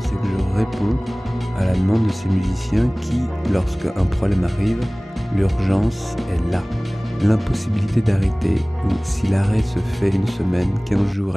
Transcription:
Already playing: A#1 G#3 F4 G#4 F5 B5
0.04 A#3 B3 F#4, kick, closed hi-hat
0.23 snare
0.39 kick, closed hi-hat
0.56 A#3 B3
0.60 F#4
0.72 snare, closed hi-hat
0.91 kick
1.06 snare, closed hi-hat
1.25 A#1, snare
1.41 closed hi-hat
1.60 snare
1.74 F#2, closed hi-hat
1.94 snare
2.09 snare, closed hi-hat
2.29 snare
2.43 A#1, closed hi-hat
2.61 closed hi-hat
2.76 D#2 D#3 F#3 F4 D#5, kick, closed hi-hat
2.96 snare
3.11 closed hi-hat
3.28 D#3 F#3
3.32 F4
3.45 snare, open hi-hat
3.63 kick
3.80 closed hi-hat
3.98 A#1, closed hi-hat
4.13 kick, closed hi-hat
4.31 closed hi-hat
4.48 closed hi-hat
4.66 closed hi-hat
4.82 snare, closed hi-hat
5.16 A#1, snare, closed hi-hat
5.49 D#3 F#3 F4 D5, kick, closed hi-hat
5.69 snare
5.83 kick, closed hi-hat
6.01 D#3 F#3
6.05 F4
6.18 snare, closed hi-hat
6.36 kick
6.52 snare, closed hi-hat
6.70 A#1, snare
6.85 closed hi-hat
7.04 snare
7.20 F#2, closed hi-hat
7.39 snare
7.54 snare, closed hi-hat
7.72 snare
7.88 A#1, closed hi-hat
8.06 closed hi-hat
8.22 D#2 B2 G#3 A#3 F#4 G#4 A#4, kick, closed hi-hat
8.41 snare
8.56 closed hi-hat
8.74 A#3 B3
8.79 F#4
8.90 snare, open hi-hat
9.08 kick
9.24 closed hi-hat
9.44 A#1, closed hi-hat
9.59 kick, closed hi-hat
9.77 closed hi-hat
9.93 closed hi-hat
10.12 closed hi-hat
10.27 snare, closed hi-hat
10.62 A#1, closed hi-hat
10.95 D#3 A#3 D#4 F4 G#4 A#4, snare, open hi-hat

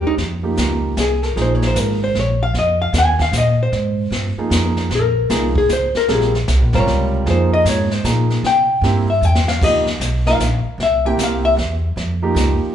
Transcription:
Already playing: G#3 C#4 G4 A#4
0.07 D#4
0.17 F2, brush sweep, snare
0.43 F3 A#3 D#4 G4
0.57 C#2, snare, hi-hat pedal
0.97 C2 G#4, snare, hi-hat pedal
1.23 A#4, snare
1.36 A#1 F3 A#3 D#4 G#4, brush sweep, snare
1.42 C5
1.55 C#5
1.62 snare
1.67 C5
1.75 G#1, snare, hi-hat pedal
1.80 A#4
2.04 C5
2.15 A#1, snare
2.20 C#5
2.43 F5
2.53 F2, brush sweep, snare
2.59 D#5
2.82 F5
2.93 D#2, snare, hi-hat pedal
2.98 G#5
3.19 F5, kick, snare
3.32 A#2, snare, hi-hat pedal
3.38 D#5
3.63 C5
3.72 G#2, brush sweep, snare
4.11 G2, snare
4.36 F3 A#3 D#4 G#4, muted upright bass stroke
4.50 F2, snare, hi-hat pedal
4.77 snare
4.90 A#1, brush sweep, snare
4.95 A#4
5.30 C2 F3 A#3 D#4 G#4, snare, hi-hat pedal
5.55 G#4, kick
5.69 C#2, snare, hi-hat pedal
5.73 C5
5.94 A#4, muted upright bass stroke, snare
6.08 A#1 G3 C4 F4 G#4 A#4, brush sweep, snare
6.21 snare
6.35 snare
6.48 C2, snare, hi-hat pedal
6.60 A#1
6.73 G#1 C3 G3 F4 A#4 C#5, kick, snare
6.86 C#2, snare
7.26 F2 F3 A#3 D#4 G#4, brush sweep, snare
7.30 C5
7.53 D#5
7.65 G#2, snare, hi-hat pedal
7.69 C#5
7.91 C5, snare
8.04 A#2 F3 A#3 D#4 G#4, snare, hi-hat pedal
8.30 snare
8.43 C3 G5, brush sweep, snare
8.81 G2 A#3 C4 E4 G4, snare
9.10 E5
9.21 E2 G5, hi-hat pedal
9.35 snare
9.48 F5, snare
9.61 C#2 F3 A#3 D#4 G4 D#5, brush sweep, kick, snare, crash
9.87 snare
10.00 B1, snare, hi-hat pedal
10.26 F3 A#3 D#4 A#4 F5, snare
10.38 A#1, snare, hi-hat pedal
10.64 muted upright bass stroke
10.78 C2, brush sweep, snare
10.83 E5
11.05 A#3 C4 E4 G4 G5
11.17 C2, snare, hi-hat pedal
11.23 F5
11.45 E5
11.57 E2, snare
11.96 F2, brush sweep, snare
12.22 F3 A#3 D#4 G4
12.35 C#2, snare, hi-hat pedal
12.60 muted upright bass stroke

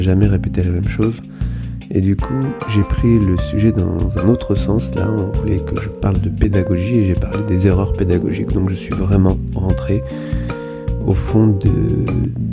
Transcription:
Already playing: B1 D#3 G#3 C#4 F#4
0.06 closed hi-hat
0.23 A#1 D3 G3 C4, kick, closed hi-hat
0.63 closed hi-hat
0.83 A1, kick, closed hi-hat
1.02 cross-stick, closed hi-hat
1.23 closed hi-hat
1.41 A#1, kick, closed hi-hat
1.63 closed hi-hat
1.81 closed hi-hat
2.03 closed hi-hat
2.19 C4 A4, kick, closed hi-hat
2.42 A#3 G4, closed hi-hat
2.60 A3 F4, cross-stick, closed hi-hat
2.83 C4, cross-stick
2.98 C#2, kick, closed hi-hat
3.22 closed hi-hat
3.38 D2 D5, kick, closed hi-hat
3.78 closed hi-hat
3.99 C2, kick, closed hi-hat
4.17 C5, cross-stick, closed hi-hat
4.39 closed hi-hat
4.57 C2 F#3 C4, kick, closed hi-hat
4.79 closed hi-hat
4.97 A#4, closed hi-hat
5.18 closed hi-hat
5.34 D2 A4, kick, closed hi-hat
5.58 closed hi-hat
5.76 cross-stick, closed hi-hat
6.15 G1 F3 A3 A#3, kick, closed hi-hat
6.37 closed hi-hat
6.54 C5, closed hi-hat
6.76 closed hi-hat
6.94 closed hi-hat
7.15 G1, kick, closed hi-hat
7.32 A#4, cross-stick, closed hi-hat
7.71 F1 A4, kick, closed hi-hat
7.94 closed hi-hat
8.11 F3 A3 A#3 G4, closed hi-hat
8.33 closed hi-hat
8.50 kick, closed hi-hat
8.73 closed hi-hat
8.91 G1 F3 G#3 B3, cross-stick, closed hi-hat
9.12 kick, cross-stick, closed hi-hat
9.29 B1, kick, closed hi-hat
9.53 closed hi-hat
9.70 C2 C5, kick, closed hi-hat
10.10 D#3 A#3 D4, closed hi-hat
10.30 A#1, kick, closed hi-hat
10.49 A#4, cross-stick, closed hi-hat
10.70 closed hi-hat
10.88 A#1, kick, closed hi-hat
11.10 cross-stick, closed hi-hat
11.28 G4, closed hi-hat
11.66 C2 F#4, kick, closed hi-hat
11.89 closed hi-hat
12.07 B1 D#3 G#3 C#4, cross-stick, closed hi-hat

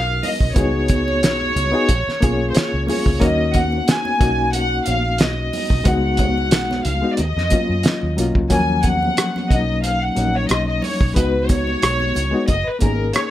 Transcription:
Already playing: B1 C#4 D#4 F#4 A#4 F5
0.23 D#5, open hi-hat, high conga, low conga
0.41 B1, kick
0.54 C#2 B3 D#4 F#4 G#4 C#5, kick, closed hi-hat, muted conga, low conga
0.88 kick, closed hi-hat, muted conga, high conga
1.08 high conga
1.23 B1, snare, closed hi-hat
1.41 high conga
1.56 C#2, closed hi-hat, muted conga, low conga
1.72 B3 D#4 F#4 G#4
1.89 A#1, kick, closed hi-hat, muted conga
2.08 muted fingered electric bass stroke, snare
2.20 B1 A#3 C#4 F4 G#4, kick, closed hi-hat, muted conga, high conga
2.50 C5
2.55 C#5, muted fingered electric bass stroke, snare, closed hi-hat
2.73 C#2
2.87 A#3 C#4 F4 G#4 C#5, open hi-hat, muted conga, high conga, low conga
3.06 C#2, kick
3.20 D#2 A#3 C#4 D#4 F#4 D#5, kick, closed hi-hat, muted conga, low conga
3.54 F#5, kick, closed hi-hat, muted conga, high conga
3.72 high conga
3.88 G#5, snare, closed hi-hat, muted conga
4.05 high conga
4.19 B1 A#3 C#4 D#4 F#4, kick, closed hi-hat, muted conga, low conga
4.53 F#5, closed hi-hat, muted conga
4.86 A#1 F5, closed hi-hat, muted conga, high conga
5.18 B1 D#5, snare, closed hi-hat, muted conga
5.53 open hi-hat, muted conga, high conga, low conga
5.70 B1, kick
5.84 C#2 G#3 B3 D#4 F#4 F#5, kick, closed hi-hat, muted conga, low conga
6.17 kick, closed hi-hat, muted conga, high conga
6.38 high conga
6.51 B1, snare, closed hi-hat
6.71 snare, high conga
6.85 C#2 F5, closed hi-hat, muted conga, low conga
7.01 G#3 B3 D#4 F#4
7.12 D5
7.17 D#2 D#5, closed hi-hat, muted conga
7.37 F2, snare
7.50 F#3 A#3 C#4 F4, kick, closed hi-hat, high conga
7.69 F#2
7.83 snare, closed hi-hat
8.03 D#2
8.17 B1 F#3 A#3 C#4 F4, closed hi-hat, muted conga, high conga, low conga
8.35 C#2, kick
8.50 D#2 F3 F#3 A#3 C#4 G#5, kick, closed hi-hat
8.83 F#5, kick, closed hi-hat, muted conga, high conga
9.03 high conga
9.17 cross-stick, closed hi-hat
9.36 cross-stick, high conga
9.49 B1 F#3 A#3 C#4 D4 D#5, kick, closed hi-hat, muted conga, low conga
9.59 D#4
9.84 F5, closed hi-hat, muted conga
10.02 F#5
10.15 A#1 F#3 A#3 C#4 D#4, closed hi-hat, high conga
10.35 C#5
10.49 B1 D#5, cross-stick, closed hi-hat, muted conga
10.67 D#5
10.82 C#5, open hi-hat, muted conga, low conga
11.01 B1, kick
11.14 C#2 G#3 B3 D#4 F#4 B4, kick, closed hi-hat
11.43 C5
11.48 C#5, kick, closed hi-hat, high conga
11.67 high conga
11.82 B1, cross-stick, closed hi-hat, muted conga
12.00 high conga
12.15 C#2, closed hi-hat, muted conga, low conga
12.31 G#3 B3 D#4 F#4
12.48 F#1 D#5, kick, closed hi-hat, muted conga
12.67 B4, muted fingered electric bass stroke
12.79 G#1 A#3 C#4 D#4 G#4 A#4, kick, closed hi-hat, muted conga, high conga
13.13 C#5, cross-stick, closed hi-hat

